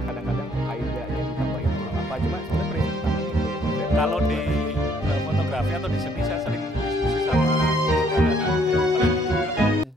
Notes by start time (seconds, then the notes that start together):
Already playing: B2 G3 D4 G4 D5 G5
0.00 D4 G4
0.24 B1 B2 G3 D4 G4
0.35 C3
0.39 D#4
0.44 G#4
0.48 D#3 G#4 C5
0.53 C2 C3 D#4
0.80 C2 C3 D#3 D#4 G#4
1.07 C2 C3 D#3 D#4 G#4
1.36 C2 C3 D#3 D#4 G#4
1.48 D#3
1.52 F4
1.57 G4
1.61 D#2 G3 A#4
1.66 F4 A#4
1.92 D#2 G3 F4 A#4
2.20 D#2 G3 F4 A#4
2.49 D#2 G3 F4 A#4
2.60 D#3 D#4
2.68 G4
2.73 D#2 G3 G4 C5
2.78 D#2 C5
3.05 D#2 G3 G4 C5
3.33 D#2 G3 G4 C5
3.62 D#2 G3 G4 C5
3.72 D3
3.76 F4
3.81 A4
3.85 D5
3.90 D2 A3 F4 D5
4.18 D2 A3 F4 D5
4.47 D2 A3 F4 D5
4.73 D2 A3 F4 D5
4.85 G2
4.89 D#4
4.93 G4
4.98 C5
5.02 G1 G2 C4 G4 D#5
5.31 G1 G2 C4 G4 D#5
5.59 G1 G2 C4 G4 D#5
5.87 G1 G2 C4 G4 D#5
5.99 A#2
6.04 F4
6.08 G#4
6.13 D5
6.17 A#1 A#2 D4 G#4 F5
6.45 A#1 A#2 D4 G#4 F5
6.73 A#1 A#2 D4 G4 G#4 F5 G5
7.03 A#1 A#2 D4 G#4 F5
7.31 D#2 D#3 A#3 G4 C5 D#5 G5 A#5 C6
7.47 D#4
7.59 D#2 G3 D#5 G5 A#5
7.76 D#5
7.87 D#2 D#3 A#4 D#5 G5 A#5
8.08 G4 G5
8.14 D#2 A#3 G5
8.18 D#5 A#5
8.27 G#4 G#5
8.32 D#5
8.44 D#2 D#3 F#3 F#4 C#5 F#5
8.48 F#5 B5
8.60 C#4
8.72 D#2 D#3 B4 C#5 F#5 B5
8.87 C#5
9.00 D#2 B3 C#5 F#5 B5
9.16 B5
9.29 D#2 F#3 F4 C#5 F5 F#5 B5
9.44 C#5
9.57 G#1 G#2 B3 D#4 G#4 D#5 G#5 B5
9.61 D#5
9.74 G#3